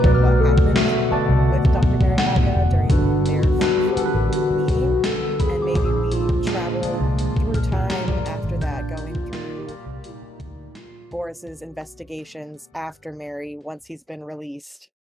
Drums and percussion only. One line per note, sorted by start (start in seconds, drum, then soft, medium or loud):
0.04 kick loud
0.58 kick medium
0.76 snare loud
1.65 kick medium
1.83 kick medium
2.01 kick loud
2.18 snare loud
2.36 kick medium
2.90 kick loud
2.90 closed hi-hat medium
3.26 closed hi-hat medium
3.43 kick medium
3.61 snare loud
3.61 closed hi-hat medium
3.97 closed hi-hat medium
4.33 closed hi-hat medium
4.68 kick medium
4.68 closed hi-hat medium
5.04 snare loud
5.04 closed hi-hat medium
5.40 kick medium
5.40 closed hi-hat medium
5.75 kick loud
5.75 closed hi-hat medium
6.12 closed hi-hat medium
6.29 kick medium
6.47 snare loud
6.47 closed hi-hat medium
6.83 closed hi-hat medium
7.19 closed hi-hat medium
7.36 kick medium
7.54 kick medium
7.54 closed hi-hat medium
7.72 kick medium
7.90 snare loud
7.90 closed hi-hat medium
8.08 kick loud
8.26 closed hi-hat medium
8.61 kick loud
8.61 closed hi-hat medium
8.97 closed hi-hat medium
9.15 kick medium
9.33 snare loud
9.33 closed hi-hat medium
9.69 closed hi-hat medium
10.04 closed hi-hat medium
10.40 kick medium
10.40 closed hi-hat medium
10.75 snare loud
10.75 closed hi-hat medium
11.11 kick medium
11.11 closed hi-hat medium
11.47 kick loud
11.47 closed hi-hat medium
11.83 closed hi-hat medium
12.00 kick medium
12.18 snare loud
12.18 closed hi-hat medium
12.54 closed hi-hat medium
12.89 closed hi-hat medium
13.08 kick medium
13.25 kick medium
13.25 closed hi-hat medium
13.43 kick medium
13.61 snare loud
13.61 closed hi-hat medium
13.79 kick medium
13.97 closed hi-hat soft
13.97 open hi-hat medium
14.09 closed hi-hat medium
14.21 closed hi-hat medium